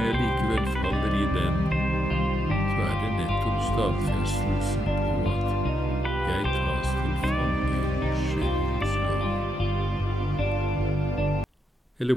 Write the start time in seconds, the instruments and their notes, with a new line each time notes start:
Already playing: ambient pad D#3 G3 C4 G4, clean electric guitar G4, pedal steel guitar B4
0.13 fingered electric bass C2, clean electric guitar G4, pedal steel guitar C5
0.52 fingered electric bass C2
0.58 pedal steel guitar D5
0.67 pedal steel guitar C5
0.75 pedal steel guitar B4
0.84 pedal steel guitar C5
0.91 fingered electric bass C2, clean electric guitar D#4, pedal steel guitar D5
1.31 fingered electric bass C2
1.71 fingered electric bass C2, clean electric guitar D#4, pedal steel guitar C5
2.10 fingered electric bass C2, clean electric guitar F4
2.49 fingered electric bass G1, ambient pad D3 B3 F4, clean electric guitar D4, pedal steel guitar G4
2.89 clean electric guitar F4
3.28 fingered electric bass G1, clean electric guitar F4
3.68 fingered electric bass G1
4.07 fingered electric bass G1, clean electric guitar D4
4.47 fingered electric bass G1
4.86 fingered electric bass G1, clean electric guitar D4
5.26 fingered electric bass G1, clean electric guitar F4
5.65 fingered electric bass C2, ambient pad D#3 G3 C4 G4, clean electric guitar D#4
6.05 clean electric guitar G4, pedal steel guitar B4
6.44 fingered electric bass C2, clean electric guitar G4, pedal steel guitar C5
6.83 fingered electric bass C2
7.23 fingered electric bass C2, clean electric guitar D#4, pedal steel guitar D5
7.62 fingered electric bass C2
8.02 fingered electric bass C2, clean electric guitar D#4
8.32 pedal steel guitar C5
8.41 fingered electric bass C2, clean electric guitar F4
8.80 fingered electric bass G1, ambient pad D3 B3 F4, clean electric guitar D4, pedal steel guitar D5
9.21 clean electric guitar F4
9.59 fingered electric bass G1, clean electric guitar F4
9.99 fingered electric bass G1
10.38 fingered electric bass G1, clean electric guitar D4
10.78 fingered electric bass G1
11.18 fingered electric bass G1, clean electric guitar D4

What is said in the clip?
jeg likevel faller i den, så er det nettopp stadfestelsen på at jeg tas til fange under syndens lov. Eller